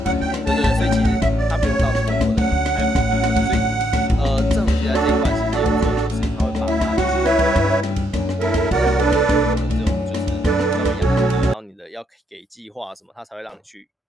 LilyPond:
<<
  \new Staff \with { instrumentName = "Accordion" } { \time 4/4 \key d \major \tempo 4 = 104 fis''16 g''8 a''8 g''8 fis''16 e''16 d''8 cis''8. e''8 | fis''2. r4 | r8 <d' fis' a' d''>8 <e' e''>8 <d' fis' a' d''>4 r4 <e' e''>8 | <fis' fis''>8 <e' b' cis'' e''>4 r4 <e' a' ais' e''>8 <fis' ais' d'' fis''>8 <d' a' b' d''>8~ |
<d' a' b' d''>8 r4. <d' a' b' d''>4 <cis' fis' a' cis''>4 | }
  \new Staff \with { instrumentName = "Nylon-string guitar" } { \time 4/4 \key d \major << { <fis a cis'>8. <fis a cis'>8 <fis a cis'>8. <fis a cis'>8. <fis a cis'>8. <fis a cis'>16 r16 | <fis a cis'>8. <fis a cis'>8 <fis a cis'>8 <fis a cis'>16 <fis a cis'>8 r16 <fis a cis'>8. <fis a cis'>8 | <fis a cis'>16 <fis a cis'>8 <fis a cis'>8. <fis a>8. r16 <fis a cis'>8. <fis a cis'>8. | <g b e'>16 <g b e'>8 <g b e'>8. <g b e'>16 r16 <e ais d'>16 r16 <e ais d'>8 r16 <e ais d'>8. |
<e a d'>16 <e a d'>8 <e a d'>8. <e a d'>8. r16 <e a d'>8 r16 <e a>8. | } \\ { d4 a,4 d4 a,4 | d4 a,4 d4 a,4 | d4 a,4 d4 a,4 | cis4 cis4 fis,4 fis,4 |
b,4 fis,4 b,4 fis,4 | } >> }
  \new Staff \with { instrumentName = "Upright bass" } { \clef bass \time 4/4 \key d \major d,16 d,8. a,,4 a,,4 a,,4 | d,16 d,8. a,,4 a,,4 a,,4 | d,4 a,,4 a,,4 d,4 | cis,4 g,4 fis,4 c,4 |
b,,4 fis,4 fis,4 b,,4 | }
  \new DrumStaff \with { instrumentName = "Drums" } \drummode { \time 4/4 <bd cymr>8 <cymr ss>16 <bd cymr>16 <bd cymr ss>8 <cymr ss>16 <bd cymr>16 <bd cymr ss>8 cymr16 <bd cymr ss>16 <bd cymr>16 ss16 cymr16 <bd cymr ss>16 | <bd cymr>8 <cymr ss>16 <bd cymr>16 <bd cymr ss>8 <cymr ss>16 <bd cymr>16 <bd cymr ss>8 cymr16 <bd cymr ss>16 <bd cymr>16 ss16 cymr16 <bd cymr ss>16 | <cymc bd ss>8 <cymr ss>16 <bd cymr>16 <bd cymr ss>8 <cymr ss>16 <bd cymr>16 <bd cymr ss>16 ss16 cymr16 <bd cymr ss>16 <bd cymr>16 ss16 cymr16 <bd cymr ss>16 | <bd cymr ss>8 <cymr ss>16 <bd cymr>16 <bd cymr ss>8 <cymr ss>16 <bd cymr>16 <bd cymr ss>16 ss16 cymr16 <bd cymr ss>16 <bd cymr>16 ss16 cymr16 <bd cymr ss>16 |
<bd cymr ss>8 <cymr ss>16 <bd cymr>16 <bd cymr ss>8 <cymr ss>16 <bd cymr>16 <bd cymr ss>16 ss16 cymr16 <bd cymr ss>16 <bd cymr>16 ss16 cymr16 <bd cymr ss>16 | }
>>